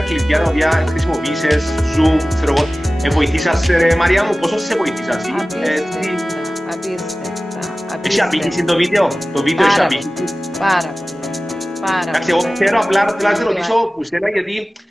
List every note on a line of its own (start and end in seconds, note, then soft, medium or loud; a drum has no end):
0.00 0.18 C#2 loud
0.00 0.58 E3 medium
0.00 0.58 G#3 medium
0.00 0.58 B3 medium
0.00 0.58 C#4 medium
0.00 0.58 G#4 medium
0.00 0.36 B4 loud
0.08 shaker medium
0.19 0.69 C#2 loud
0.19 shaker loud
0.34 0.47 G#4 loud
0.34 cross-stick medium
0.34 shaker medium
0.46 0.90 F#4 loud
0.46 kick loud
0.46 shaker medium
0.61 shaker medium
0.71 0.97 E2 medium
0.71 1.16 E3 medium
0.71 1.16 G#3 medium
0.71 1.16 B3 medium
0.71 1.17 C#4 medium
0.71 1.17 G#4 medium
0.71 cross-stick loud
0.71 shaker loud
0.87 3.64 E4 loud
0.87 cross-stick loud
0.87 shaker medium
0.99 kick loud
0.99 shaker medium
1.14 shaker soft
1.24 1.58 E3 medium
1.24 1.58 G#3 medium
1.24 1.58 B3 medium
1.24 1.58 C#4 medium
1.24 1.58 B4 medium
1.24 shaker loud
1.40 shaker medium
1.51 1.77 C#2 loud
1.51 kick loud
1.51 clap loud
1.51 shaker medium
1.66 1.98 E3 loud
1.66 1.98 G#3 medium
1.66 1.98 B3 medium
1.66 1.98 C#4 medium
1.66 1.99 G#4 loud
1.66 shaker medium
1.78 1.93 C#2 loud
1.78 kick loud
1.78 cross-stick loud
1.78 shaker loud
1.94 2.04 E2 medium
1.94 shaker medium
2.04 2.30 C#2 loud
2.04 2.70 E3 medium
2.04 2.70 G#3 medium
2.04 2.70 B3 medium
2.04 2.71 C#4 medium
2.04 2.71 F#4 loud
2.04 kick loud
2.04 shaker medium
2.20 shaker medium
2.31 2.82 C#2 loud
2.31 shaker loud
2.47 shaker medium
2.58 kick loud
2.58 clap loud
2.58 shaker medium
2.74 shaker medium
2.84 3.10 C#2 medium
2.84 3.28 E3 medium
2.84 3.29 G#3 medium
2.84 3.29 B3 medium
2.84 3.29 C#4 medium
2.84 3.29 F#4 loud
2.84 shaker loud
3.00 shaker medium
3.11 3.26 E2 loud
3.11 kick loud
3.11 shaker medium
3.26 3.37 C#2 medium
3.26 shaker soft
3.37 3.70 E3 medium
3.37 3.70 G#3 medium
3.37 3.70 B3 medium
3.37 3.71 C#4 medium
3.37 3.71 G#4 loud
3.37 shaker medium
3.53 3.63 B1 medium
3.53 cross-stick loud
3.53 shaker medium
3.64 3.79 C#2 loud
3.64 kick loud
3.64 clap loud
3.64 shaker medium
3.79 4.10 E3 medium
3.79 4.10 G#3 medium
3.79 4.11 B3 medium
3.79 4.11 C#4 medium
3.79 4.11 G#4 loud
3.79 shaker medium
3.91 4.05 B1 medium
3.91 4.20 B3 medium
3.91 kick loud
3.91 shaker loud
4.06 4.17 B1 medium
4.06 shaker medium
4.16 4.70 F#3 medium
4.16 4.70 A3 medium
4.16 4.73 C#4 medium
4.16 4.71 E4 medium
4.16 4.71 G#4 medium
4.16 shaker medium
4.33 shaker soft
4.44 shaker medium
4.59 shaker medium
4.70 5.24 E4 loud
4.70 shaker medium
4.85 5.06 F#3 medium
4.85 5.06 A3 medium
4.85 5.06 E4 medium
4.85 5.07 G#4 medium
4.85 shaker medium
4.97 shaker medium
5.12 5.43 F#3 medium
5.12 5.43 A3 medium
5.12 5.44 E4 medium
5.12 5.44 F#4 medium
5.12 shaker medium
5.24 5.31 F#4 loud
5.24 shaker medium
5.39 5.44 E4 medium
5.39 shaker soft
5.49 5.82 F#3 medium
5.49 5.83 A3 medium
5.49 5.79 C#4 medium
5.49 5.83 E4 medium
5.49 5.83 G#4 medium
5.49 shaker medium
5.65 shaker medium
5.77 6.04 F#4 loud
5.77 shaker medium
5.91 6.23 F#3 medium
5.91 6.23 A3 medium
5.91 6.23 E4 medium
5.91 6.23 F#4 medium
5.91 shaker soft
6.03 6.79 E4 medium
6.03 shaker loud
6.19 shaker medium
6.29 6.83 F#3 medium
6.29 6.83 A3 medium
6.29 6.83 E4 medium
6.29 6.83 A4 medium
6.29 shaker medium
6.45 shaker soft
6.56 shaker medium
6.72 shaker medium
6.83 shaker medium
6.97 7.18 F#3 medium
6.97 7.19 A3 medium
6.97 7.19 E4 medium
6.97 7.19 B4 medium
6.97 shaker medium
7.09 shaker medium
7.24 7.55 F#3 medium
7.24 7.56 A3 medium
7.24 7.56 E4 medium
7.24 7.56 G#4 medium
7.24 shaker medium
7.36 shaker medium
7.51 shaker soft
7.62 7.95 F#3 medium
7.62 7.95 A3 medium
7.62 7.95 E4 medium
7.62 7.96 F#4 medium
7.62 shaker medium
7.78 shaker medium
7.89 shaker medium
8.04 8.35 F#3 medium
8.04 8.35 A3 medium
8.04 8.36 E4 medium
8.04 8.36 G#4 medium
8.04 shaker soft
8.16 shaker loud
8.31 shaker medium
8.41 8.95 E3 medium
8.41 8.95 B3 medium
8.41 8.95 C#4 medium
8.41 8.50 F#4 medium
8.41 shaker medium
8.49 8.99 G#4 loud
8.57 shaker soft
8.69 shaker medium
8.84 shaker medium
8.95 shaker medium
9.10 9.31 E3 medium
9.10 9.31 B3 medium
9.10 9.31 C#4 medium
9.10 9.31 G#4 medium
9.10 shaker medium
9.22 shaker medium
9.36 9.68 E3 medium
9.36 9.68 B3 medium
9.36 9.68 C#4 medium
9.36 9.69 B4 medium
9.36 shaker medium
9.49 shaker medium
9.63 shaker soft
9.74 10.07 E3 medium
9.74 10.07 B3 medium
9.74 10.08 C#4 medium
9.74 10.08 G#4 loud
9.74 shaker medium
9.90 shaker medium
10.02 shaker medium
10.16 10.47 E3 medium
10.16 10.48 B3 medium
10.16 10.48 C#4 medium
10.16 10.48 G#4 loud
10.16 shaker soft
10.28 shaker loud
10.43 shaker medium
10.54 11.07 E3 medium
10.54 11.07 B3 medium
10.54 11.08 C#4 medium
10.54 11.08 E4 medium
10.54 shaker medium
10.70 shaker soft
10.81 shaker medium
10.97 shaker medium
11.08 shaker medium
11.22 11.43 E3 medium
11.22 11.43 B3 medium
11.22 11.43 C#4 medium
11.22 11.44 E4 medium
11.22 shaker medium
11.34 shaker medium
11.49 11.80 E3 medium
11.49 11.80 B3 medium
11.49 11.81 C#4 medium
11.49 11.81 E4 medium
11.49 shaker medium
11.61 shaker medium
11.76 shaker soft
11.86 12.20 E3 medium
11.86 12.20 B3 medium
11.86 12.20 C#4 medium
11.86 12.20 G#4 medium
11.86 shaker medium
12.02 shaker medium
12.14 shaker medium
12.28 12.60 E3 medium
12.28 12.60 B3 medium
12.28 12.60 C#4 medium
12.28 12.61 G#4 medium
12.28 shaker soft
12.40 12.69 B3 medium
12.40 shaker loud
12.56 shaker medium
12.66 13.20 F#3 medium
12.66 13.20 A3 medium
12.66 13.20 C#4 medium
12.66 13.20 E4 medium
12.66 13.20 G#4 medium
12.66 shaker medium
12.82 shaker soft
12.93 shaker medium
13.09 cross-stick medium
13.09 shaker medium
13.20 13.46 E4 medium
13.20 shaker medium
13.35 13.46 F#3 medium
13.35 13.46 A3 medium
13.35 13.46 E4 medium
13.35 13.46 B4 medium
13.35 shaker medium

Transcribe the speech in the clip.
κλειδιά τα οποία χρησιμοποίησες, Zoom, ξέρω εγώ. Ε, βοηθήσας, ε, Μαρία μου, πόσο σε βοηθήσας. Απίστευτα, απίστευτα. Έχει απήχηση το βίντεο, το βίντεο έχει απήχηση. Πάρα πολλά. Πάρα Εντάξει, εγώ ξέρω απλά, θέλω να σε ρωτήσω που σένα, γιατί